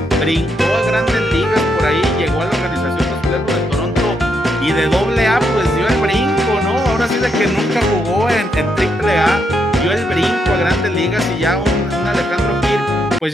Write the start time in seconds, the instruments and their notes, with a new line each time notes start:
0.11 picked electric bass G1, baritone saxophone G2, horn section D3 A#3 G4, grand piano G3 A#3 D4 G4, kick, snare, closed hi-hat
0.35 picked electric bass A#1, grand piano G3 A#3 D4 G4, kick, closed hi-hat
0.48 snare, closed hi-hat
0.59 picked electric bass G1, grand piano G3 A#3 D4 G4, tenor saxophone C5, snare, closed hi-hat
0.82 picked electric bass A#1, grand piano G3 A#3 D4 G4, closed hi-hat
0.96 closed hi-hat
1.07 picked electric bass A1, grand piano G3 A#3 D4 G4, kick, snare, closed hi-hat
1.11 tenor saxophone A#4
1.31 picked electric bass G1, grand piano G3 A#3 D4 G4, kick, closed hi-hat
1.45 tenor saxophone A4
1.56 picked electric bass D#1, baritone saxophone A2, grand piano G3 A#3 D4 G4, snare, closed hi-hat
1.79 picked electric bass E1, baritone saxophone G2, grand piano G3 A#3 D4 G4, kick, closed hi-hat
2.02 picked electric bass F1, baritone saxophone F2, horn section F3 C4 A4, grand piano F3 A3 C4 F4, tenor saxophone G4, kick, snare, closed hi-hat
2.27 picked electric bass A1, grand piano F3 A3 C4 F4, tenor saxophone F4, kick, closed hi-hat
2.41 closed hi-hat
2.51 picked electric bass C2, grand piano F3 A3 C4 F4, snare, closed hi-hat
2.76 picked electric bass F2, grand piano F3 A3 C4 F4, closed hi-hat
2.99 picked electric bass D#2, grand piano F3 A3 C4 F4, kick, snare, closed hi-hat
3.24 picked electric bass D2, grand piano F3 A3 C4 G4, kick, closed hi-hat
3.47 picked electric bass G#1, baritone saxophone G2, grand piano F3 A3 C4 F4, snare, closed hi-hat
3.71 picked electric bass A1, baritone saxophone F2, grand piano F3 A3 C4 F4, kick, closed hi-hat
3.95 picked electric bass A#1, baritone saxophone A#2, grand piano F3 A#3 D4 F4, horn section F3 D4 A#4, kick, snare, closed hi-hat
4.20 picked electric bass D2, grand piano F3 A#3 D4 F4, tenor saxophone F4, kick, closed hi-hat
4.34 closed hi-hat
4.44 picked electric bass A#1, grand piano F3 A#3 D4 F4, snare, closed hi-hat
4.68 picked electric bass D2, grand piano F3 A#3 D4 F4, tenor saxophone G4, closed hi-hat
4.81 closed hi-hat
4.91 picked electric bass C2, grand piano F3 A#3 D4 F4, kick, snare, closed hi-hat
5.16 picked electric bass A#1, grand piano F3 A#3 D4 F4, kick, closed hi-hat
5.35 tenor saxophone G#4
5.41 picked electric bass C#2, baritone saxophone C3, grand piano F3 A#3 D4 F4, tenor saxophone A4, snare, closed hi-hat
5.65 picked electric bass D2, baritone saxophone A#2, grand piano F3 A#3 D4 F4, kick, closed hi-hat
5.88 picked electric bass D#2, baritone saxophone D#2, horn section G3 D#4 A#4, grand piano G3 A#3 D#4 G4, tenor saxophone G4, kick, snare, closed hi-hat
6.13 picked electric bass G2, grand piano G3 A#3 D#4 G4, kick, closed hi-hat
6.27 snare
6.37 picked electric bass D#2, grand piano G3 A#3 D#4 G4, snare, closed hi-hat
6.60 picked electric bass F2, grand piano G3 A#3 D#4 G4, closed hi-hat
6.85 picked electric bass D#2, grand piano G3 A#3 D#4 G4, kick, snare
6.99 snare
7.09 grand piano G3 A#3 D#4 G4, muted picked electric bass stroke, snare
7.21 picked electric bass D2, snare
7.32 baritone saxophone F2, grand piano G3 A#3 D#4 G4, snare
7.45 picked electric bass D#2, snare
7.56 baritone saxophone D#2, picked electric bass D#3, grand piano G3 A#3 D#4 G4, snare
7.70 snare
7.81 picked electric bass G#1, baritone saxophone G#2, horn section D#3 C4 G#4, grand piano G#3 C4 D#4 G#4, kick, snare, closed hi-hat
8.05 grand piano G#3 C4 D#4 G#4, closed hi-hat
8.16 picked electric bass F#1, snare
8.29 grand piano G#3 C4 D#4 G#4, snare, closed hi-hat
8.53 picked electric bass G#1, baritone saxophone A#2, grand piano G#3 C4 D#4 G#4, tenor saxophone D#4, kick, closed hi-hat
8.64 picked electric bass G#1, tenor saxophone D#4
8.77 picked electric bass G#2, grand piano G#3 C4 D#4 G#4, tenor saxophone F#4, kick, snare, closed hi-hat
9.00 picked electric bass D#2, grand piano G#3 C4 D#4 G#4, tenor saxophone G#4, closed hi-hat
9.26 grand piano G#3 C4 D#4 G#4, tenor saxophone A#4, snare, closed hi-hat
9.49 picked electric bass F1, baritone saxophone G#2, grand piano G#3 C4 D#4 G#4, closed hi-hat
9.53 tenor saxophone G#4
9.73 picked electric bass F#1, baritone saxophone F#2, horn section F#3 C#4 A#4, grand piano F#3 A#3 C#4 F#4, tenor saxophone F#4, kick, snare, closed hi-hat
9.97 grand piano F#3 A#3 C#4 F#4, closed hi-hat
10.10 picked electric bass F1, snare
10.22 grand piano F#3 A#3 C#4 F#4, snare, closed hi-hat
10.45 picked electric bass F#1, baritone saxophone G#2, grand piano F#3 A#3 C#4 F#4, kick, closed hi-hat
10.57 picked electric bass F#1
10.70 picked electric bass F#2, grand piano F#3 A#3 C#4 F#4, kick, snare, closed hi-hat
10.94 grand piano F#3 A#3 C#4 F#4, closed hi-hat
11.06 picked electric bass A#1
11.17 grand piano F#3 A#3 C#4 F#4, snare, closed hi-hat
11.41 picked electric bass C2, baritone saxophone F#2, grand piano F#3 A#3 C#4 F#4, closed hi-hat
11.65 picked electric bass C#2, baritone saxophone G#2, grand piano F3 G#3 C#4 F4, horn section F3 C#4 G#4, kick, snare, closed hi-hat
11.90 grand piano F3 G#3 C#4 F4, tenor saxophone F4, closed hi-hat
12.02 picked electric bass C2, snare
12.13 grand piano F3 G#3 C#4 F4, snare, closed hi-hat
12.38 picked electric bass C#2, baritone saxophone A#2, grand piano F3 G#3 C#4 F4, kick, closed hi-hat
12.51 picked electric bass C#2
12.62 picked electric bass C#3, grand piano F3 G#3 C#4 F4, tenor saxophone G#4, kick, snare, closed hi-hat
12.87 picked electric bass G#1, grand piano F3 G#3 C#4 F4, closed hi-hat
13.10 grand piano F3 G#3 C#4 F4, tenor saxophone F4, snare, closed hi-hat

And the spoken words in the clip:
brincó a grandes ligas, por ahí llegó a la organización de Azulejos de Toronto y de doble A pues dio el brinco, ¿no? Ahora sí de que nunca jugó en, en triple A, dio el brinco a grandes ligas y ya un, Alejandro Kirk pues